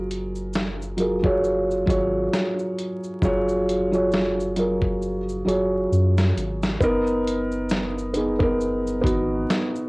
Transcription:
Already playing: F#1 F#3 F4 G#4 A#4
0.11 closed hi-hat, shaker
0.35 shaker
0.53 snare, shaker
0.82 shaker
0.97 F#3 F4 G#4 A#4, closed hi-hat, shaker
1.22 F#3 F4 G#4 C#5, kick
1.44 shaker
1.71 shaker
1.86 G#1 F#3 F4 G#4 C#5, kick
1.90 closed hi-hat, shaker
2.34 snare, shaker
2.59 shaker
2.79 closed hi-hat, shaker
3.04 shaker
3.22 F#1 F#3 F4 G#4 C#5, kick, shaker
3.49 shaker
3.69 closed hi-hat, shaker
3.91 F#3 F4 G#4 C#5, shaker
4.12 snare, shaker
4.40 shaker
4.56 F#3 F4 G#4 A#4, closed hi-hat, shaker
4.82 kick
5.02 shaker
5.29 shaker
5.45 F#1 F#3 F4 G#4 C#5, closed hi-hat, shaker
5.91 F#2, shaker
6.18 snare, shaker
6.36 G#1, closed hi-hat, shaker
6.62 snare, shaker
6.80 F#1 B3 D#4 A#4, kick, shaker
7.07 shaker
7.27 closed hi-hat, shaker
7.51 shaker
7.69 snare, shaker
7.98 shaker
8.14 B3 D#4 G#4, closed hi-hat, shaker
8.39 B3 D#4 A#4, kick
8.60 shaker
8.87 shaker
9.01 G#1 B3 D#4 F#4, kick
9.07 closed hi-hat, shaker
9.50 snare, shaker
9.75 shaker

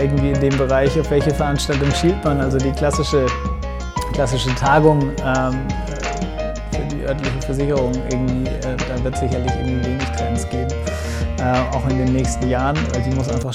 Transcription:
Already playing: C#2 D#5
0.00 G#2, cabasa
0.17 G#2, kick
0.33 C#5, closed hi-hat, low conga, cabasa
0.52 B1 F3, clap, closed hi-hat, cabasa
0.69 G#2, closed hi-hat, cabasa
0.85 F3 B4, low conga
1.04 G#2, closed hi-hat, cabasa
1.20 G#2 C#5 F5, kick, cabasa
1.30 closed hi-hat
1.39 closed hi-hat, low conga, cabasa
1.56 F3
1.73 C#2 G#2, clap, closed hi-hat, cabasa
1.85 clap
1.90 F3 F5, closed hi-hat, low conga, cabasa
1.97 clap
2.08 G#2, cabasa
2.25 C#2 G#2 A#4
2.42 low conga, cabasa
2.60 F3, closed hi-hat, cabasa
2.77 G#2, cabasa
2.93 G#3 C#6, kick, low conga
3.11 F3, closed hi-hat, cabasa
3.28 F4 B4, clap, closed hi-hat, cabasa
3.45 kick, closed hi-hat, low conga, cabasa
3.62 B1 C#3
3.80 F4, closed hi-hat, cabasa
3.96 G#1 G#2 B4 B5, kick, closed hi-hat, cabasa
4.14 D#3, closed hi-hat, low conga, cabasa
4.32 D#3
4.49 G#2, clap, closed hi-hat, cabasa
4.64 D#3 B4 A#5, closed hi-hat, low conga, cabasa
4.72 G#5
4.79 A#5
4.83 G#2, cabasa
5.00 G#1 G#2 A#4
5.18 D#3, closed hi-hat, low conga, cabasa
5.34 D#3 G#5, closed hi-hat, cabasa
5.37 cabasa
5.40 cabasa
5.43 cabasa
5.45 cabasa
5.47 cabasa
5.50 G#2, cabasa
5.52 cabasa
5.69 D#3, kick, low conga
5.74 low conga
5.78 low conga
5.83 low conga
5.87 G#2, closed hi-hat, cabasa
5.91 closed hi-hat
5.96 closed hi-hat
6.00 F5, closed hi-hat
6.04 G#2, clap, closed hi-hat, cabasa
6.08 closed hi-hat
6.13 closed hi-hat
6.17 closed hi-hat
6.22 D#3, closed hi-hat, low conga, cabasa
6.38 D#3 D#5
6.56 G#2, closed hi-hat
6.72 D#3 F#5, kick, closed hi-hat, low conga, cabasa
6.90 G#2, closed hi-hat, cabasa
7.08 G#2
7.24 G#1 D#3, clap, closed hi-hat, low conga, cabasa
7.42 D#3, closed hi-hat, cabasa
7.59 G#2, cabasa
7.76 G#1 D#3 A#4, low conga
7.94 G#2, closed hi-hat, cabasa
8.11 G#2, closed hi-hat, cabasa
8.28 D#3, low conga, cabasa
8.45 D#3, kick
8.62 G#2, closed hi-hat, cabasa
8.80 D#3 B4, clap, closed hi-hat, low conga, cabasa
8.97 G#2, kick, closed hi-hat, cabasa
9.13 D#2 G#2 F5
9.32 D#3, closed hi-hat, low conga, cabasa
9.47 G3 A#4 G5, kick, closed hi-hat, cabasa
9.66 A#2, closed hi-hat, cabasa
9.83 G3, low conga
10.00 D#2 A#2, clap, closed hi-hat, cabasa
10.17 A#2 A#4 F5, closed hi-hat, cabasa
10.35 G3, low conga, cabasa
10.52 D#2 G3 A#4
10.70 A#2, closed hi-hat, cabasa
10.86 G3 D#5, closed hi-hat, low conga, cabasa
11.04 A#2, cabasa
11.21 A#2, kick
11.38 G3, closed hi-hat, low conga, cabasa
11.55 C#2 G3, clap, cabasa
11.72 A#2, closed hi-hat, cabasa
11.90 G3, low conga
12.07 A#2, closed hi-hat, cabasa
12.19 closed hi-hat
12.24 A#2 F5, kick, closed hi-hat, cabasa
12.31 closed hi-hat
12.42 G3, closed hi-hat, low conga, cabasa
12.59 G3
12.76 D#2 A#2, clap, closed hi-hat, cabasa
12.81 closed hi-hat
12.85 closed hi-hat
12.90 closed hi-hat
12.94 G3, closed hi-hat, low conga, cabasa
13.11 A#2, closed hi-hat, cabasa
13.15 closed hi-hat
13.20 closed hi-hat
13.24 D#2, closed hi-hat
13.28 A#2 A#4, closed hi-hat
13.33 closed hi-hat
13.37 closed hi-hat

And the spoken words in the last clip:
irgendwie in dem Bereich, auf welche Veranstaltung schielt man. Also die klassische, klassische Tagung ähm, äh, für die örtliche Versicherung irgendwie, äh, da wird sicherlich irgendwie wenig Trends geben, äh, auch in den nächsten Jahren, weil die muss einfach